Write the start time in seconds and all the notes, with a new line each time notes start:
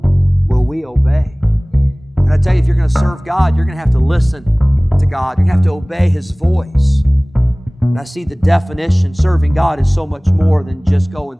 0.04 F#1
0.51 A1
0.96 C#2
1.26 muted fingered electric bass stroke
1.43 A1
1.74 C#2
2.17 F#1
2.49 B1
2.95 C#2
3.39 D#2
3.85 B1
3.99 D#2
4.16 B1
4.46 A1
4.61 C#2
4.77 F1
4.91 F#1
5.22 muted fingered electric bass stroke
5.38 F#2
5.53 F#2
5.82 muted fingered electric bass stroke
5.99 F#2
6.30 muted fingered electric bass stroke
6.44 E2
6.75 C#2
7.05 C#2
7.36 B1
7.67 muted fingered electric bass stroke
7.82 B2
8.27 muted fingered electric bass stroke
8.43 F#2
8.74 muted fingered electric bass stroke
8.88 F#2
9.19 D#2
9.50 C#2
9.80 F#1
10.10 muted fingered electric bass stroke
10.27 F#2
10.40 F#2
10.71 muted fingered electric bass stroke
10.87 F#2
11.18 muted fingered electric bass stroke